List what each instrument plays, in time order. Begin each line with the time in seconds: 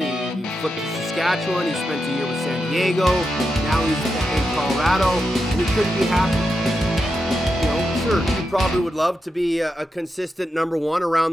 Already playing: distorted electric guitar B2 F#3 B3, lead electric guitar D#5
0.44 distorted electric guitar A2 E3 A3
0.78 lead electric guitar A4
0.95 lead electric guitar C#5
1.26 lead electric guitar D5
1.43 lead electric guitar C#5
1.74 distorted electric guitar E2 B2, lead electric guitar B4
1.78 distorted electric guitar E3
3.04 picked electric bass D2, distorted electric guitar D3 A3 D4, string section F#3 D4 A4 F#5, kick, crash
3.22 picked electric bass D2, crash
3.37 picked electric bass D2, snare, crash
3.56 picked electric bass A2, kick, crash
3.72 picked electric bass D2, kick, crash
3.87 picked electric bass D2, crash
4.02 picked electric bass D2, snare, crash
4.19 picked electric bass B1, distorted electric guitar B2 F#3 B3, string section D#4 B4, kick, crash
4.37 picked electric bass B1, kick, crash
4.51 picked electric bass B1, crash
4.68 picked electric bass B1, snare, crash
4.86 picked electric bass B1, kick, crash
5.02 picked electric bass B1, kick, crash
5.17 picked electric bass B1, crash
5.34 picked electric bass G1, snare, crash
5.51 kick, crash
5.65 picked electric bass A1, distorted electric guitar A2 E3, string section A3 E4 C#5 E5, kick, crash
5.69 distorted electric guitar A3
5.83 picked electric bass A1, crash
5.99 picked electric bass A1, lead electric guitar A4, snare, crash
6.16 picked electric bass E2, lead electric guitar C#5, kick, crash
6.33 picked electric bass A1, lead electric guitar C#5, kick, crash
6.49 picked electric bass A1, crash
6.64 picked electric bass A1, snare, crash
6.69 lead electric guitar C#5
6.81 picked electric bass A1, kick, crash
6.97 picked electric bass E1, distorted electric guitar E2 B2 E3, string section G3 B4, kick, crash
7.01 lead electric guitar E5
7.14 picked electric bass E1, crash
7.30 picked electric bass E1, snare, crash
7.46 picked electric bass E1, kick, crash
7.63 picked electric bass E1, kick, crash
7.78 picked electric bass E1, crash
7.95 picked electric bass E1, snare
8.11 floor tom
8.25 picked electric bass E1, distorted electric guitar E2 B2 E3, string section G3 E4 B4 E5, kick, snare
8.58 picked electric bass E1, distorted electric guitar E2 B2 E3, kick, crash